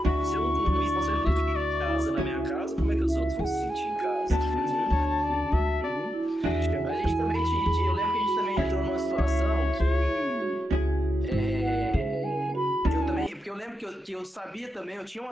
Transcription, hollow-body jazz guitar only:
0.05 2.13 D4 medium
0.05 2.14 E4 medium
0.05 2.15 F#4 medium
2.17 4.26 C#4 medium
2.17 4.27 E4 medium
2.17 4.27 G#4 medium
4.31 6.40 B3 medium
4.31 6.40 D4 medium
4.31 6.41 A4 medium
6.44 8.53 D4 medium
6.44 8.54 F#4 medium
6.44 8.54 G#4 medium
8.57 10.67 C#4 medium
8.57 10.67 E4 medium
8.57 10.68 G#4 medium
10.71 12.81 C#4 medium
10.71 12.81 E4 medium
10.71 12.82 G#4 medium
12.85 13.26 C#4 medium
12.85 13.26 D4 medium
12.85 13.26 A4 medium

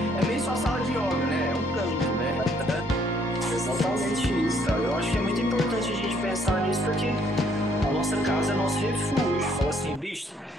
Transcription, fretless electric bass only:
0.00 0.62 F1 loud
0.66 1.08 F1 medium
1.11 1.96 F1 medium
2.01 2.42 F1 medium
2.46 2.87 G#1 medium
2.90 4.20 A#1 medium
4.25 4.66 A#1 medium
4.69 6.44 A#1 medium
6.48 7.78 G#1 loud
7.82 8.24 G#1 loud
8.27 9.13 G#1 loud
9.16 9.58 F#1 medium
9.61 9.96 F1 loud

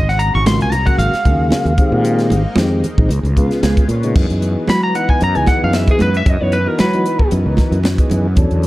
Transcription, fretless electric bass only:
0.00 0.32 G#1 loud
0.35 0.59 G#1 medium
0.61 0.86 C2 medium
0.98 1.12 G#1 loud
1.25 1.50 D#2 medium
1.65 1.77 D#2 medium
1.92 2.33 A#2 medium
2.31 2.44 G#1 medium
2.56 2.82 F2 medium
2.98 3.08 A#1 medium
3.09 3.23 C#2 loud
3.23 3.49 C#2 medium
3.63 3.76 C#2 loud
3.88 4.14 A#2 medium
4.16 4.29 F#2 loud
4.30 4.55 F#2 medium
4.68 4.93 F#3 medium
5.22 5.35 F#2 loud
5.36 5.46 C#2 medium
5.47 muted fretless electric bass stroke soft
5.64 5.87 F#2 medium
6.01 6.25 F#2 loud
6.26 6.40 F#2 loud
6.42 6.66 F#2 medium
6.80 7.04 F#3 medium
7.32 7.45 F#2 loud
7.46 7.57 C#2 medium
7.58 muted fretless electric bass stroke soft
7.71 7.97 F#2 medium
8.11 8.36 F#2 loud
8.37 8.50 E2 loud
8.51 8.66 E2 medium

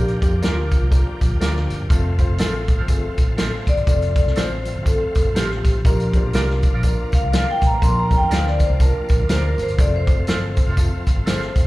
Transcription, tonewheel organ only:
0.00 5.81 F3 medium
0.00 1.86 A#3 medium
0.00 1.86 D4 medium
0.00 1.88 G4 medium
1.89 5.80 A3 medium
1.89 5.80 C4 medium
1.89 5.80 F4 medium
5.85 11.67 F3 medium
5.85 9.75 A#3 medium
5.85 9.76 D4 medium
5.85 11.67 F4 medium
9.77 11.67 A3 medium
9.77 11.67 C4 medium

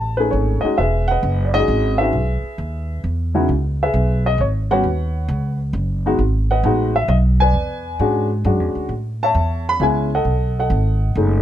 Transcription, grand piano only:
0.00 0.16 A5 medium
0.17 0.61 A3 medium
0.17 0.62 C#4 medium
0.17 0.61 D#4 medium
0.17 0.62 G#4 medium
0.17 0.31 B4 medium
0.31 0.64 C#5 medium
0.61 0.77 G#3 medium
0.61 0.77 C#4 soft
0.61 0.77 D#4 medium
0.61 0.76 D#5 medium
0.65 0.77 F#4 medium
0.78 1.51 G#4 medium
0.78 1.10 B4 medium
0.78 1.07 E5 medium
1.08 1.66 B4 medium
1.08 1.52 D#5 medium
1.08 1.45 F#5 loud
1.45 1.54 D5 medium
1.54 1.96 G#3 medium
1.54 1.96 C#4 soft
1.54 1.96 D#4 soft
1.54 1.97 F#4 medium
1.54 2.00 G#4 medium
1.54 1.96 D#5 loud
1.98 2.12 G#3 medium
1.98 2.13 C#4 medium
1.98 2.13 D#4 soft
1.98 2.13 F#4 medium
1.98 3.01 G#4 medium
1.98 3.01 B4 soft
1.98 2.99 E5 medium
3.34 3.47 C#3 medium
3.34 3.48 B3 medium
3.34 3.48 D#4 medium
3.34 3.48 E4 medium
3.34 3.48 F#4 medium
3.83 4.37 G#4 medium
3.83 4.37 B4 medium
3.83 4.28 E5 medium
4.26 4.39 D#5 medium
4.41 4.47 C#5 medium
4.71 4.83 G3 medium
4.71 4.84 B3 medium
4.71 4.84 C#4 medium
4.71 4.84 F#4 medium
4.71 5.57 B4 medium
4.71 5.57 C#5 medium
4.71 5.57 F#5 loud
6.06 6.19 G#3 medium
6.06 6.18 B3 medium
6.06 6.19 D#4 medium
6.06 6.19 F#4 medium
6.51 7.06 B4 medium
6.51 7.06 D#5 medium
6.51 6.93 F#5 medium
6.65 6.93 G#3 medium
6.65 6.92 B3 medium
6.65 6.93 D#4 medium
6.65 6.93 F#4 medium
6.96 7.10 E5 medium
7.09 7.16 D#5 medium
7.40 8.27 B4 medium
7.40 8.28 D5 medium
7.40 8.27 G#5 loud
8.00 8.28 G#3 medium
8.00 8.28 C#4 medium
8.00 8.28 D4 medium
8.00 8.28 F#4 medium
8.45 8.90 G#3 medium
8.45 8.90 C#4 soft
8.45 8.90 D4 soft
8.45 8.91 F#4 medium
9.23 9.78 C#5 medium
9.23 9.78 E5 medium
9.23 9.64 A5 loud
9.69 9.82 B5 loud
9.80 10.08 G#3 medium
9.80 10.08 B3 medium
9.80 10.09 C#4 medium
9.80 10.09 E4 medium
9.80 10.14 G#5 medium
10.15 10.58 A4 medium
10.15 10.58 D#5 medium
10.15 10.55 F#5 medium
10.59 11.41 A4 medium
10.59 11.41 D#5 medium
10.59 11.41 F#5 medium
11.17 11.41 G#3 soft
11.17 11.41 A3 soft
11.17 11.41 C#4 soft
11.17 11.41 D#4 medium

